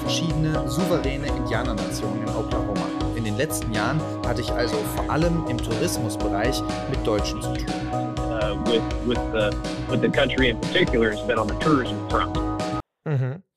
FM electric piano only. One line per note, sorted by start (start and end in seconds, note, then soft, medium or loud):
0.00 1.28 B2 medium
0.00 0.05 C#4 medium
0.00 0.06 D#4 medium
0.00 0.06 F#4 medium
0.00 0.06 B4 medium
0.00 0.07 C#5 medium
0.00 0.55 D#5 medium
0.05 0.22 C#4 medium
0.05 0.22 D#4 medium
0.05 0.23 F#4 medium
0.05 0.23 B4 medium
0.05 0.23 C#5 medium
0.29 0.47 C#4 medium
0.29 0.47 D#4 medium
0.29 0.47 F#4 medium
0.29 0.47 B4 medium
0.29 0.47 C#5 loud
0.54 0.71 C#4 loud
0.54 0.71 D#4 loud
0.54 0.71 F#4 loud
0.54 0.72 B4 loud
0.54 0.72 D#5 loud
0.78 0.96 C#4 loud
0.78 0.96 D#4 loud
0.78 0.96 F#4 loud
0.78 0.96 B4 loud
0.78 0.96 D#5 loud
1.03 1.20 C#4 medium
1.03 1.21 D#4 medium
1.03 1.21 F#4 medium
1.03 1.21 B4 medium
1.03 1.21 D#5 medium
1.28 1.98 B2 medium
1.28 1.45 C#4 loud
1.28 1.45 D#4 loud
1.28 1.45 F#4 loud
1.28 1.45 B4 loud
1.28 1.45 C#5 loud
1.52 1.69 C#4 medium
1.52 1.70 D#4 medium
1.52 1.70 F#4 medium
1.52 1.70 B4 medium
1.52 1.70 D#5 medium
1.77 1.94 C#4 medium
1.77 1.94 D#4 medium
1.77 1.94 F#4 medium
1.77 1.95 B4 medium
1.77 1.95 C#5 loud
2.02 2.19 C#4 medium
2.02 2.19 D#4 medium
2.02 2.19 F#4 medium
2.02 2.19 B4 medium
2.02 2.19 C#5 medium
2.26 2.43 C#4 loud
2.26 2.43 D#4 medium
2.26 2.44 F#4 medium
2.26 2.44 B4 medium
2.26 2.44 D#5 loud
2.51 2.68 C#4 loud
2.51 2.68 D#4 loud
2.51 2.68 F#4 loud
2.51 2.68 B4 loud
2.51 2.69 C#5 loud
2.75 2.93 C#4 loud
2.75 2.93 D#4 loud
2.75 2.93 F#4 loud
2.75 2.93 B4 loud
2.75 2.93 C#5 loud
3.00 3.70 G#2 medium
3.00 3.39 D#4 medium
3.00 3.40 F#4 medium
3.00 3.40 G#4 medium
3.00 3.40 B4 medium
3.00 3.40 D#5 loud
3.49 3.66 D#4 medium
3.49 3.66 F#4 medium
3.49 3.66 G#4 medium
3.49 3.67 B4 medium
3.49 3.67 D#5 loud
3.74 3.91 D#4 medium
3.74 3.91 F#4 medium
3.74 3.91 G#4 medium
3.74 3.91 B4 medium
3.74 3.92 D#5 loud
3.99 4.16 D#4 medium
3.99 4.16 F#4 medium
3.99 4.16 G#4 medium
3.99 4.16 B4 medium
3.99 4.16 C#5 loud
4.23 4.40 D#4 medium
4.23 4.40 F#4 medium
4.23 4.40 G#4 medium
4.23 4.41 B4 medium
4.23 4.41 D#5 loud
4.47 4.65 D#4 loud
4.47 4.65 F#4 loud
4.47 4.65 G#4 loud
4.47 4.65 B4 loud
4.47 4.65 D#5 loud
4.72 4.89 D#4 loud
4.72 4.89 F#4 loud
4.72 4.90 G#4 loud
4.72 4.90 B4 loud
4.72 4.90 D#5 loud
4.97 5.67 G#2 medium
4.97 5.14 D#4 medium
4.97 5.14 F#4 medium
4.97 5.14 G#4 medium
4.97 5.14 B4 medium
4.97 5.15 D#5 loud
5.21 5.38 D#4 loud
5.21 5.39 F#4 loud
5.21 5.39 G#4 loud
5.21 5.39 B4 loud
5.21 5.39 D#5 loud
5.45 5.63 D#4 medium
5.45 5.63 F#4 medium
5.45 5.63 G#4 medium
5.45 5.63 B4 medium
5.45 5.63 D#5 medium
5.70 5.87 D#4 medium
5.70 5.88 F#4 medium
5.70 5.88 G#4 medium
5.70 5.88 B4 medium
5.70 5.88 C#5 loud
5.94 6.12 D#4 medium
5.94 6.12 F#4 medium
5.94 6.12 G#4 medium
5.94 6.12 B4 medium
5.94 6.12 F#5 loud
6.19 6.37 D#4 medium
6.19 6.37 F#4 medium
6.19 6.37 G#4 medium
6.19 6.37 B4 medium
6.19 6.37 D#5 loud
6.44 6.61 D#4 loud
6.44 6.61 F#4 loud
6.44 6.62 G#4 medium
6.44 6.62 B4 medium
6.44 6.62 D#5 loud
6.69 6.93 C#6 medium
6.94 7.18 D#5 medium
6.94 7.41 B5 medium
7.18 7.88 B2 medium
7.18 7.35 D#4 loud
7.18 7.35 F#4 loud
7.18 7.36 B4 loud
7.18 7.36 C#5 medium
7.18 7.36 D#5 loud
7.43 7.60 D#4 medium
7.43 7.60 F#4 medium
7.43 7.60 B4 medium
7.43 7.60 C#5 medium
7.43 7.61 F#5 medium
7.67 7.85 D#4 medium
7.67 7.85 F#4 medium
7.67 7.85 B4 medium
7.67 7.85 C#5 medium
7.67 7.85 F#5 loud
7.92 8.09 D#4 medium
7.92 8.09 F#4 medium
7.92 8.09 B4 medium
7.92 8.10 C#5 medium
7.92 8.10 D#5 medium
8.17 8.34 D#4 medium
8.17 8.34 F#4 medium
8.17 8.34 B4 medium
8.17 8.34 C#5 medium
8.17 8.34 D#5 loud
8.41 8.58 D#4 loud
8.41 8.58 F#4 medium
8.41 8.58 B4 loud
8.41 8.58 C#5 loud
8.41 8.59 D#5 loud
8.65 8.83 D#4 loud
8.65 8.83 F#4 medium
8.65 8.83 B4 loud
8.65 8.83 C#5 loud
8.65 8.83 D#5 loud
8.90 9.07 D#4 medium
8.90 9.08 F#4 medium
8.90 9.08 B4 medium
8.90 9.08 C#5 medium
8.90 9.08 D#5 medium
9.15 9.85 B2 medium
9.15 9.32 D#4 loud
9.15 9.32 F#4 loud
9.15 9.32 B4 loud
9.15 9.32 C#5 loud
9.15 9.33 F#5 loud
9.39 9.57 D#4 medium
9.39 9.57 F#4 medium
9.39 9.57 B4 medium
9.39 9.57 C#5 medium
9.39 9.57 D#5 medium
9.64 9.81 D#4 medium
9.64 9.81 F#4 medium
9.64 9.82 B4 medium
9.64 9.82 C#5 medium
9.64 9.82 F#5 medium
9.88 10.06 D#4 medium
9.88 10.06 F#4 medium
9.88 10.06 B4 medium
9.88 10.06 C#5 medium
9.88 10.06 D#5 loud
10.13 10.37 A4 medium
10.13 10.37 F#5 medium
10.38 10.62 C#5 medium
10.38 10.62 A5 medium
10.63 10.86 D#5 medium
10.63 11.09 B5 medium
10.87 11.57 G#2 medium
10.87 11.26 D#4 loud
10.87 11.26 F#4 medium
10.87 11.27 G#4 medium
10.87 11.27 B4 medium
10.87 11.27 D#5 loud
11.36 11.53 D#4 medium
11.36 11.53 F#4 medium
11.36 11.54 G#4 medium
11.36 11.54 B4 medium
11.36 11.54 C#5 loud
11.61 11.78 D#4 medium
11.61 11.78 F#4 medium
11.61 11.78 G#4 medium
11.61 11.78 B4 medium
11.61 11.78 D#5 loud
11.85 12.02 D#4 medium
11.85 12.02 F#4 medium
11.85 12.02 G#4 medium
11.85 12.03 B4 medium
11.85 12.03 D#5 loud
12.10 12.27 D#4 loud
12.10 12.27 F#4 medium
12.10 12.27 G#4 medium
12.10 12.28 B4 medium
12.10 12.28 F#5 loud
12.34 12.52 D#4 loud
12.34 12.52 F#4 loud
12.34 12.52 G#4 loud
12.34 12.52 B4 loud
12.34 12.52 D#5 loud
12.59 12.76 D#4 loud
12.59 12.76 F#4 loud
12.59 12.76 G#4 loud
12.59 12.77 B4 loud
12.59 12.77 D#5 loud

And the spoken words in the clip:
verschiedene souveräne Indianernationen in Oklahoma. In den letzten Jahren hatte ich also vor allem im Tourismusbereich mit Deutschen zu tun. Mhm.